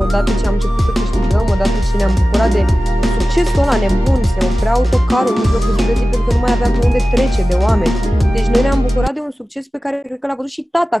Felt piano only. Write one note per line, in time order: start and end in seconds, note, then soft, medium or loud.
0.00 1.10 G3 medium
0.00 1.11 A#3 medium
0.00 1.12 D4 medium
0.00 1.13 F4 loud
1.12 1.27 G3 medium
1.12 1.29 A#3 medium
1.12 1.29 D4 medium
1.12 1.30 F4 loud
1.29 1.39 G3 medium
1.29 1.40 A#3 medium
1.29 1.40 D4 medium
1.29 1.41 A#4 medium
2.42 2.48 G3 loud
2.42 2.49 A#3 medium
2.42 2.51 D4 medium
2.42 2.51 F4 loud
2.50 2.64 G3 loud
2.50 2.66 A#3 medium
2.50 2.67 D4 medium
2.50 2.68 F4 loud
2.66 3.86 G3 medium
2.66 3.87 A#3 medium
2.70 3.88 D4 medium
2.70 3.89 F4 loud
3.88 4.03 G3 loud
3.88 4.04 A#3 medium
3.88 4.05 D4 medium
3.88 4.05 F4 loud
4.05 4.15 G3 medium
4.05 4.16 A#3 medium
4.05 4.16 D4 medium
4.05 4.17 A#4 medium
5.18 5.24 G3 loud
5.18 5.25 A#3 medium
5.18 5.26 D4 medium
5.18 5.27 F4 loud
5.26 5.42 G3 medium
5.26 5.42 A#3 medium
5.26 5.43 D4 medium
5.26 5.43 F4 loud
5.41 6.62 G#3 medium
5.41 6.63 A#3 medium
5.46 6.65 G3 loud
5.46 6.64 D#4 medium
6.64 6.79 G#3 medium
6.64 6.80 A#3 medium
6.64 6.81 D#4 medium
6.64 6.81 G4 loud
6.81 6.91 G#3 medium
6.81 6.92 A#3 medium
6.81 6.92 D#4 medium
6.81 6.93 A#4 medium
7.67 7.77 G#3 loud
7.67 7.78 A#3 medium
7.67 7.78 D#4 medium
7.67 7.79 G4 loud
8.02 8.16 G#3 medium
8.02 8.18 A#3 medium
8.02 8.19 D#4 medium
8.02 8.19 G#4 medium
8.17 9.08 G#3 loud
8.17 9.08 A#3 medium
8.21 9.08 D#4 medium
8.21 9.08 G4 loud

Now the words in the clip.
odată ce am început să câștigăm, odată ce ne-am bucurat de succesul ăla nebun, se oprea autocarul în mijlocul străzii pentru că nu mai aveam pe unde trece de oameni. Deci noi ne-am bucurat de un succes pe care cred că l-a văzut și tata